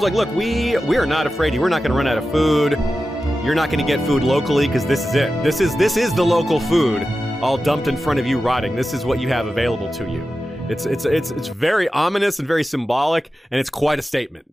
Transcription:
<<
  \new Staff \with { instrumentName = "Violin section" } { \time 4/4 \key a \major \tempo 4 = 62 fis''4. e''8 d''8 e''4 f''8 | fis''4 e''4 a''4 fis''4 | fis''4 e''2 r4 | }
  \new Staff \with { instrumentName = "Violin section" } { \time 4/4 \key a \major <a' cis''>8 <a' cis''>8 <a' cis''>8 <a' cis''>8 <f' bes'>8 <f' bes'>8 <f' bes'>8 <f' bes'>8 | <e' b'>8 <e' b'>8 <e' b'>8 <e' b'>8 <e' a'>8 <e' a'>8 <e' a'>8 <e' a'>8 | <e' b'>8 <e' b'>8 <e' b'>8 <e' b'>8 <e' b'>8 <e' b'>8 <e' b'>8 <e' b'>8 | }
  \new Staff \with { instrumentName = "Viola section" } { \time 4/4 \key a \major <a e'>8 <a e'>8 <a e'>8 <a e'>8 <bes d'>8 <bes d'>8 <bes d'>8 <bes d'>8 | <gis d'>8 <gis d'>8 <gis d'>8 <gis d'>8 <a cis'>8 <a cis'>8 <a cis'>8 <a cis'>8 | <a b>8 <a b>8 <a b>8 <a b>8 <gis b>8 <gis b>8 <gis b>8 <gis b>8 | }
  \new Staff \with { instrumentName = "Cello section" } { \clef bass \time 4/4 \key a \major cis,8 cis,8 cis,8 cis,8 d,8 d,8 d,8 d,8 | e,8 e,8 e,8 e,8 a,8 a,8 a,8 a,8 | e,8 e,8 e,8 e,8 e,8 e,8 e,8 e,8 | }
  \new Staff \with { instrumentName = "Double bass section" } { \clef bass \time 4/4 \key a \major cis,8 cis,8 cis,8 cis,8 d,8 d,8 d,8 d,8 | e,,8 e,,8 e,,8 e,,8 a,,8 a,,8 a,,8 a,,8 | e,,8 e,,8 e,,8 e,,8 e,,8 e,,8 e,,8 e,,8 | }
>>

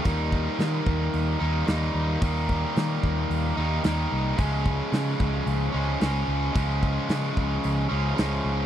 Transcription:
<<
  \new Staff \with { instrumentName = "Distorted electric guitar" } { \clef bass \time 4/4 \key ees \lydian \tempo 4 = 111 <ees g bes ees'>2~ <ees g bes ees'>8 <ees g bes ees'>8 <ees g bes ees'>4 | <ees g bes ees'>2~ <ees g bes ees'>8 <ees g bes ees'>8 <ees g bes ees'>4 | <des f aes des'>2~ <des f aes des'>8 <des f aes des'>8 <des f aes des'>4 | <des f aes des'>2~ <des f aes des'>8 <des f aes des'>8 <des f aes des'>4 | }
  \new Staff \with { instrumentName = "Picked electric bass" } { \clef bass \time 4/4 \key ees \lydian ees,4 ees8 ees,8 ees,8 ees,8 ees,8 ees,8 | ees,4 ees8 ees,8 ees,8 ees,8 ees,8 c,8 | des,4 des8 des,8 des,8 des,8 des,8 des,8 | des,4 des8 des,8 des,8 des,8 des,8 des,8 | }
  \new DrumStaff \with { instrumentName = "Drums" } \drummode { \time 4/4 <hho bd>8 bd8 <hho sn>8 bd8 hho4 <hho sn>4 | <hho bd>8 bd8 <hho sn>8 bd8 hho4 <hho sn>4 | <hho bd>8 bd8 <hho sn>8 bd8 hho4 <hho sn>4 | <hho bd>8 bd8 <hho sn>8 bd8 hho4 <hho sn>4 | }
>>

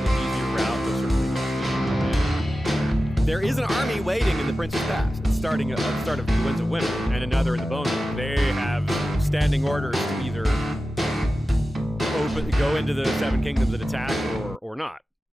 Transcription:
<<
  \new Staff \with { instrumentName = "Overdriven electric guitar" } { \clef bass \time 4/4 \key c \lydian \tempo 4 = 116 <c g c' e' g' c''>2~ <c g c' e' g' c''>8 <c g c' e' g' c''>8 <c g c' e' g' c''>4 | <d, a, d>8 <d, a,>8 <d, a, d>8 <d, a,>8 <d, a,>8 <d, a,>8 <d, a, d>8 <d, a,>8 | <d, a, d>8 <d, a,>8 <d, a, d>8 <d, a,>8 <d, a,>8 <d, a,>8 <d, a, d>8 <d, a,>8 | <a, e a>8 <a, e>8 <a, e a>8 <a, e>8 <a, e>8 <a, e>8 <a, e a>8 <a, e>8 |
<g, d g>8 <g, d>8 <g, d g>8 <g, d>8 <g, d>8 <g, d>8 <g, d g>8 <g, d>8 | <d, a, d>8 <d, a,>8 <d, a, d>8 <d, a,>8 <d, a,>8 <d, a,>8 <d, a, d>8 <d, a,>8 | <d, a, d>8 <d, a,>8 <d, a, d>8 <d, a,>8 <d, a,>8 <d, a,>8 <d, a, d>8 <d, a,>8 | }
  \new Staff \with { instrumentName = "Picked electric bass" } { \clef bass \time 4/4 \key c \lydian c,8 c,8 c,8 c,8 c,4 c,8 c,8 | d,,8 d,,8 d,,8 d,,8 d,,8 a,,8 d,8 d,,8 | d,,8 d,,8 d,,8 d,,8 d,,8 a,,8 d,8 d,,8 | a,,8 a,,8 a,,8 a,,8 a,,8 e,8 a,8 a,,8 |
g,,8 g,,8 g,,8 g,,8 g,,8 d,8 g,8 g,,8 | d,,8 d,,8 d,,8 d,,8 d,,8 a,,8 d,8 d,,8 | d,,8 d,,8 d,,8 d,,8 d,,8 a,,8 d,8 b,,8 | }
  \new DrumStaff \with { instrumentName = "Drums" } \drummode { \time 4/4 <hho bd>8 hho8 <hho sn>8 hho8 <hho bd>8 hho8 sn16 tommh16 toml16 tomfh16 | <cymc bd>4 <hho sn>8 bd8 <hho bd>4 <hho sn>4 | <hho bd>4 <hho sn>8 bd8 <hho bd>4 <hho sn>8 sn8 | <hho bd>4 <hho sn>8 bd8 <hho bd>4 <hho sn>4 |
<hho bd>4 <hho sn>8 bd8 <hho bd>4 <hho sn>4 | <hho bd>4 <hho sn>8 bd8 <hho bd>4 <hho sn>8 sn8 | <hho bd>4 <hho sn>8 bd8 <hho bd>4 <hho sn>4 | }
>>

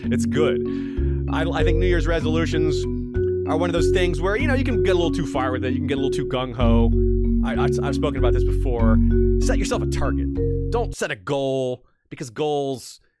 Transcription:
<<
  \new Staff \with { instrumentName = "Marimba" } { \time 7/8 \key fis \major \tempo 4 = 96 ais8 fis'8 cis'8 eis'8 cis'8 ais'4 | b8 fis'8 b8 fis'8 cis'8 fis'4 | b8 fis'8 cis'8 dis'8 b8 fis'4 | ais8 fis'8 ais8 fis'8 cis'8 fis'4 |
ais8 fis'8 cis'8 eis'8 cis'8 ais'4 | }
  \new Staff \with { instrumentName = "Upright bass" } { \clef bass \time 7/8 \key fis \major fis,,4. cis,4 fis,,4 | fis,,4. fis,4 fis,,4 | fis,,4. fis,4 fis,,4 | fis,,4. cis,4 fis,,4 |
fis,,4. cis,4 fis,,4 | }
>>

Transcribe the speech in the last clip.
It's good. I, I think New Year's resolutions are one of those things where, you know, you can get a little too far with it. You can get a little too gung ho. I, I've spoken about this before. Set yourself a target. Don't set a goal because goals,